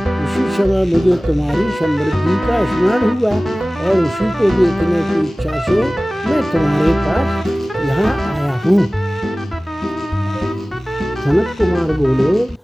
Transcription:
0.05 upright bass E2, transistor combo organ G3 B3, cowbell, high conga, long guiro
0.34 nylon-string guitar B3 E4 G4, cowbell, high conga, short guiro
0.50 short guiro
0.64 upright bass B1, cowbell, high conga, long guiro
0.94 upright bass B1, nylon-string guitar B3 E4 G4, cowbell, high conga, low conga, low timbale, short guiro
1.09 short guiro
1.23 upright bass B1, cowbell, high conga, long guiro
1.49 transistor combo organ A#4
1.53 nylon-string guitar B3 D#4 F#4, transistor combo organ B4, cowbell, high conga, short guiro
1.68 short guiro
1.82 upright bass F#2, cowbell, high conga, long guiro
1.97 transistor combo organ A4
2.12 upright bass F#2, nylon-string guitar B3 D#4 F#4, transistor combo organ D#4, cowbell, high conga, short guiro
2.26 transistor combo organ B3 D#4, short guiro
2.42 upright bass B1, cowbell, high conga, long guiro
2.71 nylon-string guitar B3 D#4 F#4, cowbell, high conga, short guiro
2.86 short guiro
3.01 upright bass F#2, cowbell, high conga, long guiro
3.30 upright bass F#2, nylon-string guitar B3 D#4 F#4, cowbell, high conga, low conga, low timbale, short guiro
3.45 transistor combo organ A3, low conga, short guiro
3.60 upright bass E2, transistor combo organ B3, cowbell, long guiro
3.75 transistor combo organ D4
3.85 transistor combo organ D#4
3.90 nylon-string guitar B3 E4 G4, transistor combo organ E4, cowbell, high conga, short guiro
4.05 short guiro
4.20 upright bass B1, cowbell, high conga, long guiro
4.35 transistor combo organ D4
4.49 upright bass B1, nylon-string guitar B3 E4 G4, transistor combo organ B3, cowbell, high conga, low timbale, short guiro
4.64 transistor combo organ G3, short guiro
4.79 upright bass E2, cowbell, high conga, long guiro
5.08 nylon-string guitar B3 E4 G4, cowbell, high conga, short guiro
5.24 short guiro
5.38 upright bass B1, cowbell, high conga, long guiro
5.49 transistor combo organ D#5
5.53 transistor combo organ E5
5.67 upright bass B1, nylon-string guitar B3 E4 F#4, transistor combo organ D5, cowbell, high conga, low conga, low timbale, short guiro
5.82 transistor combo organ B4, low conga, short guiro
5.97 upright bass E2, transistor combo organ A4, cowbell, high conga, long guiro
6.11 transistor combo organ G4
6.26 nylon-string guitar B3 E4 G4, transistor combo organ E4, cowbell, high conga, short guiro
6.41 transistor combo organ D4, short guiro
6.55 upright bass B1, transistor combo organ G3 E4, cowbell, high conga, long guiro
6.86 upright bass B1, nylon-string guitar B3 E4 G4, cowbell, high conga, short guiro
7.01 short guiro
7.15 upright bass E2, cowbell, long guiro
7.45 nylon-string guitar B3 E4 G4, cowbell, high conga, short guiro
7.60 short guiro
7.70 transistor combo organ G#4
7.74 upright bass B1, transistor combo organ A4, cowbell, high conga, long guiro
8.03 upright bass B1, nylon-string guitar B3 E4 A4, transistor combo organ D#4 G4, cowbell, high conga, low conga, short guiro
8.18 upright bass D#2, transistor combo organ G3 E4, short guiro
8.34 upright bass E2, high conga, long guiro
8.49 transistor combo organ F#4
8.63 nylon-string guitar B3 E4 G4, transistor combo organ G4, high conga, short guiro
8.78 transistor combo organ B4, short guiro
8.93 upright bass G2, transistor combo organ A4, high conga, long guiro
9.22 upright bass G2, nylon-string guitar B3 E4 G4, high conga, short guiro
9.37 transistor combo organ G4, short guiro
9.51 upright bass E2, transistor combo organ E4, high conga, long guiro
9.67 transistor combo organ D#4
9.82 nylon-string guitar B3 E4 G4, high conga, short guiro
9.97 short guiro
10.12 upright bass G2, high conga, long guiro
10.26 nylon-string guitar E5
10.33 nylon-string guitar C5
10.41 upright bass G2, nylon-string guitar B3 E4 G4 B4, high conga, short guiro
10.57 short guiro
10.71 upright bass B1, transistor combo organ F#4, high conga, long guiro
10.86 transistor combo organ A4
11.00 nylon-string guitar B3 D#4 F#4, high conga, short guiro
11.16 transistor combo organ G4, short guiro
11.30 upright bass D#2, transistor combo organ A4, high conga, long guiro
11.46 transistor combo organ B4
11.60 upright bass D#2, nylon-string guitar B3 D#4 F#4, transistor combo organ A4, high conga, short guiro
11.75 transistor combo organ G4, short guiro
11.89 upright bass B1, transistor combo organ F#4, high conga, long guiro
12.04 transistor combo organ D#4
12.19 nylon-string guitar B3 D#4 F#4, high conga, short guiro
12.34 short guiro
12.48 upright bass D#2, high conga, long guiro

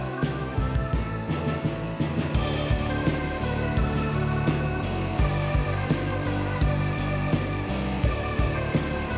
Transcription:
Already playing: overdriven electric guitar C3 G3 C4 E4 G4 C5, tonewheel organ F#4
0.17 tonewheel organ G4
0.22 picked electric bass C2, overdriven electric guitar G4, snare, open hi-hat
0.53 tonewheel organ A4
0.58 picked electric bass C2, overdriven electric guitar C4, kick, open hi-hat
0.75 kick
0.93 picked electric bass A1, overdriven electric guitar A2 E3 A3 C#4 E4 A4, kick, snare
1.28 picked electric bass E2, overdriven electric guitar A4, snare
1.46 snare
1.64 picked electric bass A1, overdriven electric guitar E4, snare
2.00 picked electric bass E2, overdriven electric guitar A3, snare
2.18 snare
2.33 picked electric bass D1, overdriven electric guitar D2 A2 D3 A3 F#4, kick, crash
2.38 overdriven electric guitar D3 A3 F#4, tonewheel organ D5
2.52 overdriven electric guitar D3 A3 F#4
2.70 picked electric bass D1, overdriven electric guitar A2 D3 A3 F#4, kick, open hi-hat
2.88 overdriven electric guitar D3 A3 F#4, tonewheel organ C5
3.05 picked electric bass D1, overdriven electric guitar D2 A2 D3 A3 F#4, snare, open hi-hat
3.41 picked electric bass D1, overdriven electric guitar A2 D3 A3, tonewheel organ B4, open hi-hat
3.45 overdriven electric guitar F#4
3.60 overdriven electric guitar D3 A3 F#4
3.77 picked electric bass D1, tonewheel organ A4, kick, open hi-hat
3.94 overdriven electric guitar D3 A3 F#4, snare
4.11 picked electric bass D1, overdriven electric guitar A2 D3 A3 F#4, tonewheel organ F#4, open hi-hat
4.29 overdriven electric guitar D3 A3 F#4
4.47 picked electric bass D1, overdriven electric guitar D2 A2 D3 A3 F#4, snare, open hi-hat
4.83 picked electric bass F#1, overdriven electric guitar D2 A2 D3 A3 F#4, open hi-hat
5.00 overdriven electric guitar D3 A3 F#4
5.18 picked electric bass G1, overdriven electric guitar G2 D3 G3 B3 D4 G4, tonewheel organ D5, kick, open hi-hat
5.37 overdriven electric guitar G3 B3 D4 G4
5.53 picked electric bass G1, overdriven electric guitar G3 B3 D4 G4, kick, open hi-hat
5.72 overdriven electric guitar G3 B3 D4 G4, tonewheel organ C5
5.89 picked electric bass G1, overdriven electric guitar G2 D3 G3 B3 D4 G4, snare, open hi-hat
6.25 picked electric bass G1, overdriven electric guitar G3 B3 D4 G4, tonewheel organ B4, open hi-hat
6.43 overdriven electric guitar G3 B3 D4 G4, tonewheel organ B4
6.61 picked electric bass G1, tonewheel organ D5, kick, open hi-hat
6.79 overdriven electric guitar G3 B3 D4 G4
6.97 picked electric bass G1, overdriven electric guitar G3 B3 D4 G4, tonewheel organ D5, open hi-hat
7.14 overdriven electric guitar G3 B3 D4 G4
7.32 picked electric bass G1, overdriven electric guitar G2 D3 G3 B3 D4 G4, snare, open hi-hat
7.66 picked electric bass C2, distorted electric guitar G3, overdriven electric guitar B3 D4 G4, open hi-hat
7.70 overdriven electric guitar G2 D3 G3
7.85 overdriven electric guitar G3 B3 D4 G4
8.02 picked electric bass D1, overdriven electric guitar D2 A2 D3 A3 F#4, tonewheel organ D5, kick, open hi-hat
8.06 overdriven electric guitar D3 A3 F#4
8.20 overdriven electric guitar D3 A3 F#4
8.37 picked electric bass D1, overdriven electric guitar A2 D3 A3 F#4, kick, open hi-hat
8.54 overdriven electric guitar D3 A3 F#4, tonewheel organ C5
8.72 picked electric bass D1, overdriven electric guitar D2 A2 D3 A3 F#4, snare, open hi-hat
9.07 picked electric bass D1, overdriven electric guitar A2 D3 A3 F#4, tonewheel organ B4, open hi-hat

